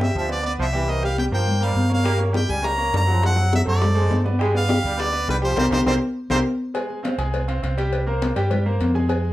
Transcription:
0.00 grand piano G3 G4 G5, harmonica E5, high conga
0.15 fingered electric bass D2, trombone section F3, harmonica E5, high conga
0.28 grand piano B3 B4 D5, harmonica D5, high conga
0.43 grand piano B3 B4 D5, harmonica D5, high conga
0.59 fingered electric bass C2, trombone section F3, harmonica E5, high conga
0.73 trombone section E3, grand piano G3 G4 G5, high conga
0.88 grand piano A#3 A#4 C5, harmonica D#5, high conga
1.02 grand piano G3 G4 G5, harmonica F5, high conga
1.18 harmonica G5, high conga
1.31 fingered electric bass G2, trombone section F3, grand piano A#3 A#4 C5, harmonica G5, high conga
1.48 high conga, low conga
1.61 trombone section G3, grand piano A#3 A#4 C5, harmonica F5, high conga
1.75 fingered electric bass G2, high conga
1.89 grand piano A#3 A#4 C#5, high conga
1.93 harmonica F5
2.04 grand piano G3 G4 G5, trombone section A#3, high bongo
2.18 grand piano A#3 A#4 C#5, high bongo, high conga
2.33 grand piano G3 G4 G5, harmonica G5, high bongo, high conga
2.49 fingered electric bass C#2, trombone section G3, harmonica G#5, high bongo
2.62 grand piano A#3 A#4 C#5, harmonica A#5, high bongo, high conga
2.78 grand piano A#3 A#4 C#5, high conga
2.93 fingered electric bass F#2, trombone section G3, harmonica A#5, high bongo, low bongo, high conga
3.07 trombone section F3, grand piano F#3 F#4 F#5, high bongo, high conga
3.21 grand piano A3 A4 C5, high bongo, high conga
3.25 harmonica F#5
3.36 grand piano F#3 F#4 F#5, high bongo, high conga
3.53 harmonica E5, high bongo, high conga
3.65 fingered electric bass F#2, trombone section F#3, grand piano A3 A4 C5, harmonica D5, high bongo
3.82 high bongo, high conga, low conga
3.95 trombone section G#3, grand piano A3 A4 C5, high conga
4.10 fingered electric bass G2, high bongo, low bongo, high conga
4.24 grand piano B3 B4 D5, high bongo, high conga
4.39 grand piano G3 G4 G5, trombone section G#3, high bongo, high conga
4.54 grand piano B3 B4 D5, harmonica F5, high bongo, high conga
4.68 grand piano G3 G4 G5, high bongo, high conga
4.84 fingered electric bass D2, trombone section G3, high bongo
4.97 grand piano B3 B4 D5, harmonica D5, high bongo, high conga
5.12 grand piano B3 B4 D5, high conga
5.28 fingered electric bass C2, trombone section G3, harmonica B4, high bongo, low bongo, high conga
5.42 trombone section F3, grand piano G3 G4 G5, harmonica C5, high bongo, high conga
5.56 fingered electric bass C2, trombone section G3 A#3 C4, grand piano G4 A#4 C5, harmonica C5, low bongo, high conga
5.71 fingered electric bass C2, trombone section G3 A#3 C4, grand piano G4 A#4 C5, harmonica C5, low bongo, high conga
5.86 fingered electric bass C2, trombone section G3 A#3 C4, grand piano G4 A#4 C5, harmonica C5, low bongo, high conga
6.30 fingered electric bass C2, trombone section G3 A#3 C4, grand piano G4 A#4 C5, harmonica C5, low bongo, high conga
6.74 grand piano G#3 G#4 G#5, cowbell, high conga
6.90 high conga
7.03 grand piano C4 C5 F5, cowbell, high conga
7.18 fingered electric bass C2, grand piano G#3 G#4 G#5, cowbell
7.34 cowbell, high conga
7.48 grand piano C4 C5 F5, cowbell, high conga
7.62 fingered electric bass C2, grand piano C4 C5 F5, cowbell, high conga
7.77 grand piano G3 G4 G5, cowbell, high conga
7.93 cowbell, high conga
8.06 grand piano A#3 A#4 C5, high conga
8.22 cowbell, high conga
8.36 fingered electric bass G2, grand piano G3 G4 G5, cowbell, high conga
8.50 grand piano G3 G4 G5, cowbell, high conga, low conga
8.66 grand piano A#3 A#4 C5, high conga
8.80 fingered electric bass F2, cowbell, high conga
8.94 grand piano G#3 G#4 G#5, high conga
9.09 grand piano G#3 G#4 G#5, cowbell, high conga
9.25 high conga

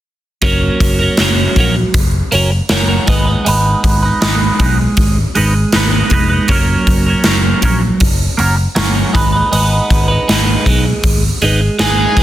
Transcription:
0.42 picked electric bass F#1, clean electric guitar F#3 A#3 C#4 F#4 A#4, kick, open hi-hat
0.80 picked electric bass F#1, kick, open hi-hat
0.99 clean electric guitar C#4 F#4 A#4
1.17 picked electric bass F#1, clean electric guitar F#3 A#3 C#4 F#4, snare, open hi-hat
1.22 clean electric guitar A#4
1.56 picked electric bass A#1, clean electric guitar A#3 C#4 F#4, kick, open hi-hat
1.60 clean electric guitar A#4
1.76 muted clean electric guitar stroke
1.94 picked electric bass F#1, kick, open hi-hat
2.32 picked electric bass F#1, clean electric guitar A#3 C#4 F#4 A#4, open hi-hat
2.52 muted clean electric guitar stroke
2.69 picked electric bass F#1, clean electric guitar F#3 A#3 C#4 F#4 A#4, snare, open hi-hat
2.89 clean electric guitar C#4 F#4 A#4
3.06 picked electric bass G#1, clean electric guitar G#3 B3 D#4 B4, kick, open hi-hat
3.27 clean electric guitar B3 D#4 B4
3.45 picked electric bass G#1, clean electric guitar G#3 B3 D#4 B4, open hi-hat
3.84 picked electric bass G#1, kick, open hi-hat
4.03 clean electric guitar B3 D#4 B4
4.21 picked electric bass G#1, clean electric guitar G#3 B3 D#4 B4, snare, open hi-hat
4.59 picked electric bass B1, clean electric guitar G#3 B3 D#4 B4, kick, open hi-hat
4.79 muted clean electric guitar stroke
4.97 picked electric bass G#1, kick, open hi-hat
5.35 picked electric bass G#1, clean electric guitar G#3 B3 D#4 B4, open hi-hat
5.55 muted clean electric guitar stroke
5.72 picked electric bass G#1, clean electric guitar G#3 B3 D#4 B4, snare, open hi-hat
5.92 clean electric guitar B3 D#4 B4
6.10 picked electric bass F1, clean electric guitar G#3 B3 D#4, kick, open hi-hat
6.14 clean electric guitar B4
6.30 clean electric guitar B3 D#4 B4
6.48 picked electric bass F#1, clean electric guitar F#3 A#3 C#4 F#4 A#4, kick, open hi-hat
6.87 picked electric bass F#1, kick, open hi-hat
7.06 clean electric guitar C#4 F#4 A#4
7.24 picked electric bass F#1, clean electric guitar F#3 A#3 C#4 F#4, snare, open hi-hat
7.28 clean electric guitar A#4
7.61 picked electric bass A#1, clean electric guitar A#3 C#4 F#4 A#4, kick, open hi-hat
7.82 muted clean electric guitar stroke
8.00 picked electric bass F#1, kick, open hi-hat
8.37 picked electric bass F#1, clean electric guitar A#3 C#4 F#4 A#4, open hi-hat
8.57 muted clean electric guitar stroke
8.75 picked electric bass G1, clean electric guitar F#3 A#3 C#4 F#4 A#4, snare, open hi-hat
8.95 clean electric guitar C#4 F#4 A#4
9.13 picked electric bass G#1, clean electric guitar G#3 B3 D#4 B4, kick, open hi-hat
9.32 clean electric guitar B3 D#4 B4
9.52 picked electric bass G#1, clean electric guitar G#3 B3 D#4 B4, open hi-hat
9.90 picked electric bass G#1, kick, open hi-hat
10.08 clean electric guitar B3 D#4 B4
10.28 picked electric bass G#1, clean electric guitar G#3 B3 D#4 B4, snare, open hi-hat
10.65 picked electric bass B1, clean electric guitar G#3 B3 D#4 B4, kick, open hi-hat
10.86 muted clean electric guitar stroke
11.03 picked electric bass G#1, kick, open hi-hat
11.42 picked electric bass G#1, clean electric guitar G#3 B3 D#4 B4, open hi-hat
11.61 muted clean electric guitar stroke
11.79 picked electric bass G#1, clean electric guitar G#3 B3 D#4 B4, lead electric guitar G#4, snare, open hi-hat
11.97 clean electric guitar B3 D#4 B4
12.16 picked electric bass F1, clean electric guitar G#3 B3 D#4, kick, open hi-hat

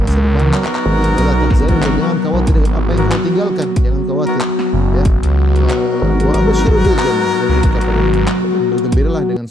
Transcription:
Already playing: ambient pad F#3 B3 A#4
0.07 detuned saw bass C#2, closed hi-hat
0.39 horn section B3 D#4 F#4 A#4, closed hi-hat
0.54 clap, closed hi-hat
0.64 clap
0.75 clap
0.86 wobble bass G#1
1.04 closed hi-hat
1.18 wobble bass B1, closed hi-hat
1.50 kick, snare
1.68 wobble bass G#1, horn section B3 D#4 F#4 A#4, kick, closed hi-hat
1.83 clap, closed hi-hat
2.01 horn section B3 D#4 F#4 A#4
2.33 detuned saw bass B1
2.47 detuned saw bass G#1, ambient pad F#4, kick, closed hi-hat
2.65 closed hi-hat
2.97 horn section B3 D#4 F#4 A#4, closed hi-hat
3.12 clap, closed hi-hat
3.62 closed hi-hat
3.76 kick, closed hi-hat
4.26 horn section B3 D#4 F#4 A#4, closed hi-hat
4.41 clap, closed hi-hat
4.59 snare
4.73 detuned saw bass F#1
4.91 detuned saw bass F#1
5.05 kick, closed hi-hat
5.23 detuned saw bass C#2, closed hi-hat
5.55 horn section B3 D#4 F#4 A#4, closed hi-hat
5.70 clap, closed hi-hat
6.02 wobble bass G#1
6.20 closed hi-hat
6.34 wobble bass G#1, closed hi-hat
6.66 kick, snare
6.85 kick, closed hi-hat
6.99 clap, closed hi-hat
7.49 detuned saw bass C#2
7.63 detuned saw bass G#1, kick, closed hi-hat
7.81 closed hi-hat
8.14 horn section B3 D#4 F#4 A#4, closed hi-hat
8.28 clap, closed hi-hat
8.78 closed hi-hat
8.92 kick, closed hi-hat

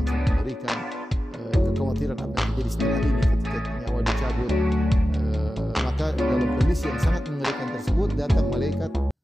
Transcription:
Already playing: analog synth bass C#2, fm electric piano B3 D4 F4 G#4 C#5
0.06 clean electric guitar B3 D4 G#4, closed hi-hat
0.27 kick, closed hi-hat
0.49 closed hi-hat
0.68 clean electric guitar B3 D4 F4, clap, closed hi-hat
0.92 closed hi-hat
1.11 kick, closed hi-hat
1.33 muted clean electric guitar stroke, closed hi-hat
1.52 analog synth bass F#1, fm electric piano A3 E4 F#4 G#4 C#5, muted clean electric guitar stroke, kick, closed hi-hat
1.75 muted clean electric guitar stroke, closed hi-hat
1.95 muted clean electric guitar stroke, closed hi-hat
2.18 analog synth bass C#2, closed hi-hat
2.38 analog synth bass A1, clap, closed hi-hat
2.61 closed hi-hat
2.79 fm electric piano A3 C#4 E4 G#4 C#5, clean electric guitar A3 C#4 G#4, closed hi-hat
3.03 kick, closed hi-hat
3.23 kick, closed hi-hat
3.44 clean electric guitar A3 C#4 G#4, closed hi-hat
3.65 closed hi-hat
3.87 analog synth bass A1, closed hi-hat
4.07 clean electric guitar A3 C#4 F#4, clap, closed hi-hat
4.30 closed hi-hat
4.48 analog synth bass D2, fm electric piano F#3 A3 F#4 C#5, clean electric guitar C#4 D4 F#4, closed hi-hat
4.72 closed hi-hat
4.92 kick, closed hi-hat
5.14 muted clean electric guitar stroke, closed hi-hat
5.33 muted clean electric guitar stroke, closed hi-hat
5.56 analog synth bass A1, closed hi-hat
5.76 analog synth bass C#2, clap, closed hi-hat
5.99 closed hi-hat
6.17 fm electric piano B3 D4 F4 G#4 C#5, clean electric guitar B3 D4 F4, closed hi-hat
6.41 closed hi-hat
6.61 kick, closed hi-hat
6.83 clean electric guitar B3 D4 F4, closed hi-hat
7.03 kick, closed hi-hat
7.26 closed hi-hat
7.45 clean electric guitar B3 D4 F4, clap, closed hi-hat
7.68 closed hi-hat
7.87 analog synth bass G#1, kick, closed hi-hat
8.09 muted clean electric guitar stroke, closed hi-hat
8.28 analog synth bass F#1, fm electric piano A3 E4 F#4 C#5 G#5, muted clean electric guitar stroke, kick, closed hi-hat
8.52 muted clean electric guitar stroke, closed hi-hat
8.71 muted clean electric guitar stroke, closed hi-hat
8.94 analog synth bass C#2, closed hi-hat

